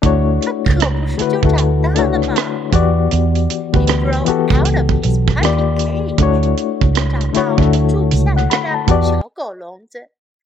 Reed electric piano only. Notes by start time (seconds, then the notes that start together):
0.02 A3 D4 E4 F#4
0.06 C#5
1.18 D3 A3 E4 F#4
1.22 B4
1.43 D3 A3 E4 F#4
1.47 A4
1.95 A3 D4 E4 F#4
1.99 C#5
2.71 E3 B3 F#4 G4
2.75 D5
3.72 E3 B3 F#4 G4 B4
4.25 E3 B3 F#4 G4
4.29 A4
5.40 D#3 A#3 F4 G4
5.45 D5
6.18 A3 D4 E4 F#4
6.23 C#5
7.33 D3 A3 E4 F#4
7.37 C#5
7.57 D3 A3 E4 F#4 A4
8.36 F#5
8.50 B5
8.74 A5
8.87 E3 B3 F#4 G4
8.91 D5